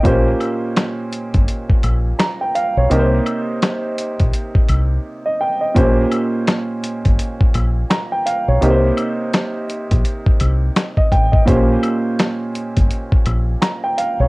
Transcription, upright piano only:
Already playing: D#5
0.03 A#2 A#3 C#4 G4 C5
2.19 A#5
2.41 G5
2.55 F5
2.77 C#5
2.90 C3 A#3 D#4 G4 A#4
2.99 C5
5.26 D#5
5.41 G5
5.61 D#5
5.74 A#2 A#3 C#4 G4 C5
7.90 A#5
8.12 G5
8.26 F5
8.48 C#5
8.61 C3 A#3 D#4 G4 A#4
8.70 C5
10.97 D#5
11.12 G5
11.32 D#5
11.46 A#2 A#3 C#4 G4 C5
13.62 A#5
13.84 G5
13.98 F5
14.20 C#5

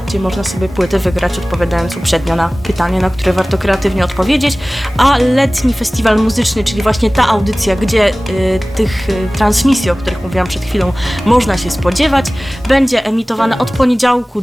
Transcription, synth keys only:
0.07 A#3 G#4 C#5
1.29 A#3 G#4 C#5
2.03 C#4 F4 D#5
3.24 C#4 F4 D#5
3.98 C#4 F4 D#5
5.20 C#4 F4 D#5
5.93 A#3 G#4 C#5
7.15 A#3 G#4 C#5
7.88 A#3 G#4 C#5
9.10 A#3 G#4 C#5
9.83 C#4 F4 D#5
11.05 C#4 F4 D#5
11.78 C#4 F4 D#5
13.38 C#4 F4 C#5
13.74 A#3 G#4 C#5

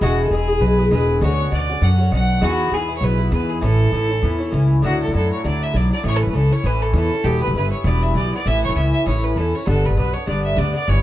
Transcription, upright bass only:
0.01 E1
0.30 E1
0.60 B1
0.91 E1
1.21 D2
1.52 D2
1.81 F#2
2.12 B1
2.42 E2
2.71 E2
3.01 B1
3.32 E2
3.62 A1
3.92 A1
4.23 E2
4.52 C#2
4.83 D2
5.08 D2
5.14 F#2
5.44 D2
5.74 B1
6.04 A1
6.27 A1
6.33 C#2
6.64 A1
6.93 E2
7.24 E1
7.47 E1
7.54 G1
7.84 E1
8.15 B1
8.46 A1
8.69 A1
8.76 C#2
9.06 A1
9.36 E2
9.67 G1
9.90 G1
9.97 B1
10.27 G1
10.57 D2
10.88 G1

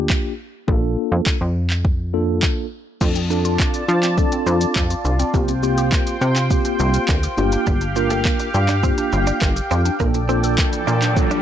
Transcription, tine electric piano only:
Already playing: A#3 D4 F4 G4
0.68 A#3 D4 F4 A4
2.13 A#3 D4 F4 A4
3.01 C4 D4 F4 A4
3.30 C4 D4 F4 A4
4.17 C4 D4 F4 A4
5.34 A#3 C4 F4 G4
5.63 A#3 C4 F4 G4
6.50 A#3 C4 F4 G4
7.37 A#3 D4 F4 G4
7.96 A#3 D4 F4 A#4
8.83 A#3 D4 F4 G4
10.00 A#3 D4 F4 A4
10.29 A#3 D4 F4 A4
11.16 A#3 D4 F4 A4

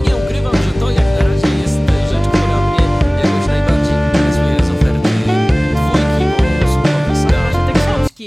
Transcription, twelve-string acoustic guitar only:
0.05 G2 D3 G3 A#3 D4 G4
0.28 G3 A#3 D4 G4
0.50 G3 A#3 D4 G4
0.74 G3 A#3 D4 G4
0.96 G2 D3 G3 A#3 D4 G4
1.19 G3 A#3 D4 G4
1.42 G3 A#3 D4 G4
1.64 G3 A#3 D4 G4
1.87 G2 D3 G3 A#3 D4 G4
2.10 G3 A#3 D4 G4
2.32 G3 A#3 D4 G4
2.55 G3 A#3 D4 G4
2.78 G2 D3 G3 A#3 D4 G4
3.01 G3 A#3 D4 G4
3.22 G3 A#3 D4 G4
3.46 G3 A#3 D4 G4
3.69 D3 F3 D4 F4 A4
3.91 D4 F4 A4
4.14 F3 D4 F4 A4
4.37 D4 F4 A4
4.59 D3 F3 D4 F4 A4
4.81 D4 F4 A4
5.03 F3 D4 F4 A4
5.27 D4 F4 A4
5.49 D3 F3 D4 F4 A4
5.72 D4 F4 A4
5.94 F3 D4 F4 A4
6.17 D4 F4 A4
6.38 D3 F3 D4 F4 A4
6.61 D4 F4 A4
6.83 F3 D4 F4 A4
7.05 D4 F4 A4
7.28 F3 C4 D4 A4
7.50 C4 D4 A4
7.72 F3 C4 D4 A4
7.95 C4 D4 A4

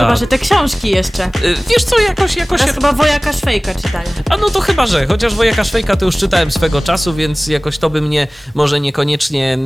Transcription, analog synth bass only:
0.20 F1
0.31 F1
0.41 F1
0.62 F1
0.72 F1
0.83 F1
1.04 F1
1.14 F1
1.24 F1
1.45 F1
1.56 G1
1.66 F1
1.87 F1
1.97 F1
2.08 F1
2.29 F1
2.39 F1
2.49 F1
2.70 F1
2.81 F1
2.91 F1
3.12 F1
3.22 G1
3.33 F1
3.54 F1
3.64 F1
3.74 F1
3.95 F1
4.06 F1
4.16 F1
4.37 F1
4.47 F1
4.58 F1
4.79 F1
4.89 G1
4.99 F1
5.20 F1
5.31 F1
5.41 F1
5.62 F1
5.72 F1
5.83 F1
6.04 F1
6.14 F1
6.24 F1
6.45 F1
6.56 F1

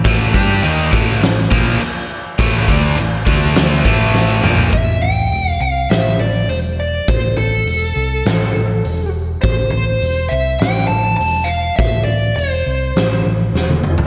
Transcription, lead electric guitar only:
4.73 E5
5.02 G5
5.49 F5
5.61 F5
5.90 E5
6.20 D5
6.49 C5
6.80 D5
7.08 C5
7.38 A4
9.42 C5
9.71 C5
10.29 E5
10.60 G5
10.87 A5
11.17 A5
11.44 F5
11.76 E5
12.04 D5
12.36 C5

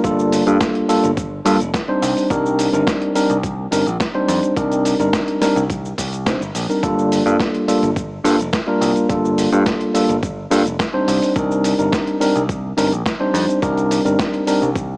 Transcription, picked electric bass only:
0.04 G1
0.47 G2
1.04 G1
1.46 G2
1.60 F1
2.02 C2
2.30 C2
2.73 G1
3.30 C2
3.72 G1
3.86 A#1
4.28 F2
4.57 C2
4.99 G1
5.56 C2
5.98 C2
6.41 G1
6.55 A#1
6.83 G1
7.26 G2
7.83 G1
8.24 G2
8.39 F1
8.81 C2
9.09 G1
9.53 G2
10.09 G1
10.51 G2
10.66 F1
11.08 C2
11.36 C2
11.79 G1
12.36 C2
12.78 G1
12.92 A#1
13.34 F2
13.62 C2
14.05 G1
14.62 C2

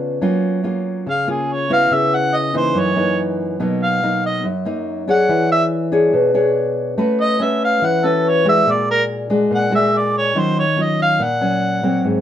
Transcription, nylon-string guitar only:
Already playing: C#3 B3 D4 F4
0.21 F#3 A#3 C#4 F4
0.63 A#3 C#4 F4
1.06 C#3
1.27 A#3 C#4 F4
1.70 B3 E4 F#4
1.91 C#3
2.54 E3 A#3 D#4
2.74 F#2
2.96 E3 A#3 D#4
3.60 B2 F#3 A#3 D#4
4.03 F#3 A#3 D#4
4.44 F#2
4.65 F#3 A#3 D#4
5.08 D4 G#4 C#5
5.29 E3
5.92 D4 G#4 C#5
6.13 B2
6.34 D4 G#4 C#5
6.98 A3 C#4 F#4 B4
7.40 C#4 F#4 B4
7.82 E3
8.04 C#4 F#4 B4
8.45 G#3 D4 F#4
8.66 A#2
9.30 G#3 D4 F#4
9.51 A#2
9.71 G#3 D4 F#4
10.35 D#3 F#3 C#4 F4
10.76 F#3 C#4 F4
11.19 A#2
11.41 F#3 C#4
11.83 F#3 A#3 C4
12.04 G#2

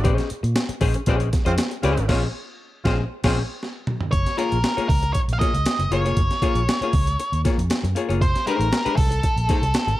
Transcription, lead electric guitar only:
4.11 C#5
4.38 A#4
4.89 A#4
5.13 C#5
5.33 F5
5.39 D#5
5.92 C#5
8.22 C5
8.47 A#4
8.97 A4

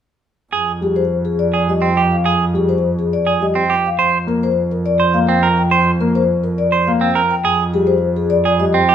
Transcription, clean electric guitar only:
0.53 G#4
1.54 G#4
1.82 C4
1.97 G4
2.25 G#4
3.27 G#4
3.55 C4
3.70 G4
3.99 C5
5.00 C5
5.29 C4
5.43 A#4
5.71 C5
6.72 C5
7.01 C4
7.15 A#4
7.45 G#4
8.45 G#4
8.74 C4
8.89 G4

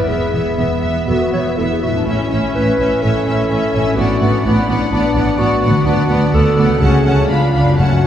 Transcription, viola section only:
0.08 B3
0.34 B3
0.58 B3
0.83 B3
1.08 B3
1.33 B3
1.58 B3
1.83 B3
2.07 C#4
2.31 C#4
2.56 C#4
2.80 C#4
3.04 C#4
3.27 C#4
3.51 C#4
3.75 C#4
3.98 B3
4.22 B3
4.45 B3
4.68 B3
4.91 B3
5.15 B3
5.39 B3
5.62 B3
5.85 B3
6.09 B3
6.33 B3
6.57 B3
6.81 C#4
7.05 C#4
7.29 D4
7.54 D4
7.79 C#4

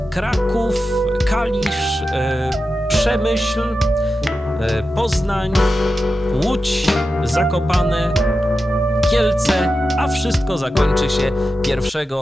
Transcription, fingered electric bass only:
Already playing: E1
0.34 G1
1.66 D#2
2.53 A1
2.95 A#1
4.26 D2
5.14 E1
5.56 G1
6.87 D#2
7.74 A1
8.17 A#1
9.49 D2
10.78 G1

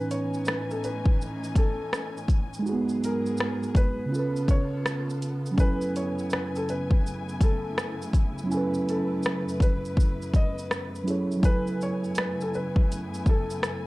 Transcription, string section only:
Already playing: A2 E3 B3 C#4 D#4 G#5
2.65 G#2 F#3 G#4
4.11 C#3 F4 A4
5.58 F#2 A3 E4 G#5
8.51 B4
11.44 F#2 C#3 A3 B3 E4 G#5

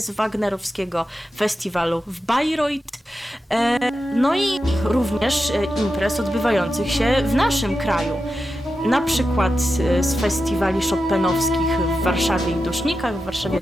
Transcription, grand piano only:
4.62 F#3 A3 E4 C#5
9.79 E3 G3 B3 C#4
9.84 E4
12.00 E3 G3 A#3 C4
12.05 F#4
13.43 D3 F#3
13.48 A3 C#5
13.53 E4

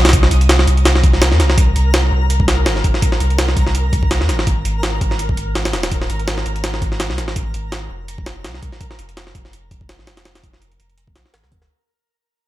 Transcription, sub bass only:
Already playing: C2
0.31 C2
0.67 C2
1.32 F2
1.40 C2
1.76 C2
2.12 C2
2.66 G1
2.84 G1
3.20 C2
3.57 C2
4.21 F2
4.29 G#1
4.65 G#1
5.01 G#1
5.37 G#1
5.73 D#1
6.10 G#1
6.46 G#1
7.10 C#2
7.18 G#1
7.54 G#1
7.90 F1
8.45 C2
8.63 C2
8.99 F1
9.35 F1
9.99 A#1
10.07 F1
10.43 F1
10.80 F1
11.16 C2
11.34 G#1
11.44 C2
11.52 F1

